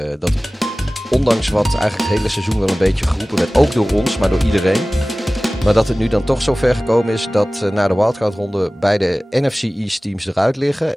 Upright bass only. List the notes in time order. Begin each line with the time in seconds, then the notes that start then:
0.27 G1
0.79 G1
1.13 G2
1.48 D2
1.65 G1
2.17 G1
2.86 G1
3.03 D2
3.55 D2
3.89 A1
4.24 A1
4.41 D2
4.93 D2
5.62 G1